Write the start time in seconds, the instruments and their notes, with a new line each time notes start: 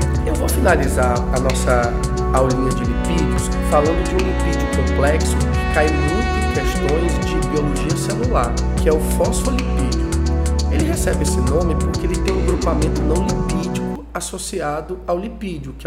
Already playing: sub bass D2, synth drone D3 A3 B3 F#4 A4, handpan E4
0.01 open hi-hat, darbuka ka, darbuka dum, shaker
0.15 handpan B3, kick, shaker
0.34 open hi-hat, darbuka tek
0.48 darbuka ka, shaker
0.68 handpan F#3, kick, open hi-hat, darbuka tek, shaker
0.82 handpan D4, shaker
1.03 open hi-hat
1.15 sub bass B1, handpan F#4, kick, darbuka tek, shaker
1.36 handpan B3, open hi-hat, shaker
1.50 finger snap, darbuka ka, shaker
1.70 open hi-hat
1.83 sub bass B1, handpan F#4, kick, shaker
2.03 open hi-hat, darbuka dum, shaker
2.17 handpan F#4, shaker
2.37 handpan B4, open hi-hat
2.50 sub bass F#1, handpan F#4, darbuka ka, darbuka tek, darbuka dum, shaker
2.70 handpan F#3, open hi-hat, shaker
2.83 sub bass B1, cello B3, handpan D4, kick, shaker
3.05 open hi-hat
3.18 handpan F#4, darbuka ka, shaker
3.36 handpan B3, kick, open hi-hat, darbuka tek, shaker
3.51 cello C#4, shaker
3.72 open hi-hat
3.84 sub bass B1, handpan E4, kick, darbuka tek, shaker
4.05 open hi-hat, shaker
4.18 handpan B3, cello C#4, finger snap, darbuka ka, shaker
4.38 open hi-hat, darbuka ka
4.53 shaker
4.73 sub bass D2, handpan F#3, open hi-hat, darbuka ka, darbuka tek, shaker
4.86 handpan D4, shaker
5.07 open hi-hat
5.20 cello B3, handpan F#4, shaker
5.40 handpan B3, open hi-hat, darbuka ka, darbuka dum, shaker
5.53 cello F#4, kick, shaker
5.74 open hi-hat
5.87 handpan E4, darbuka ka, shaker
6.07 kick, open hi-hat, darbuka tek, shaker
6.21 handpan B3, shaker
6.42 open hi-hat
6.54 sub bass B1, kick, darbuka tek, shaker
6.75 handpan F#3, open hi-hat, shaker
6.88 handpan D4, finger snap, darbuka ka, shaker
7.09 open hi-hat
7.22 sub bass F#1, handpan F#4, kick, shaker
7.42 handpan B3, open hi-hat, darbuka dum, shaker
7.56 shaker
7.76 open hi-hat
7.90 handpan E4, darbuka ka, darbuka tek, darbuka dum, shaker
8.10 open hi-hat, shaker
8.23 sub bass B1, handpan B3, kick, shaker
8.44 open hi-hat
8.57 darbuka ka, shaker
8.77 handpan F#3, kick, open hi-hat, darbuka tek, shaker
8.91 handpan D4, shaker
9.11 open hi-hat
9.24 sub bass B1, handpan F#4, kick, darbuka tek, shaker
9.44 handpan B3, open hi-hat, shaker
9.59 finger snap, darbuka ka, shaker
9.79 open hi-hat, darbuka ka
9.92 handpan E4, shaker
10.12 sub bass D2, open hi-hat, darbuka ka, darbuka tek, shaker
10.25 handpan B3, shaker
10.46 open hi-hat
10.59 shaker
10.79 handpan F#3, open hi-hat, darbuka ka, darbuka dum, shaker
10.93 handpan D4, kick, shaker
11.13 open hi-hat, darbuka tek
11.27 handpan F#4, darbuka ka, shaker
11.47 handpan B3, kick, open hi-hat, darbuka tek, darbuka dum, shaker
11.61 shaker
11.80 open hi-hat
11.94 sub bass B1, handpan E4, kick, darbuka tek, shaker
12.14 open hi-hat, shaker
12.28 handpan B3, finger snap, high tom, darbuka ka, shaker
12.48 open hi-hat, high tom
12.61 sub bass B1, high tom, shaker
12.81 handpan F#3, open hi-hat, mid tom, darbuka dum, shaker
12.95 handpan D4, mid tom, shaker
13.16 open hi-hat
13.28 sub bass F#1, handpan F#4, mid tom, darbuka ka, darbuka tek, darbuka dum, shaker
13.49 handpan B3, mid tom, open hi-hat, shaker
13.62 synth drone D3, handpan B3, shaker
13.92 synth drone A3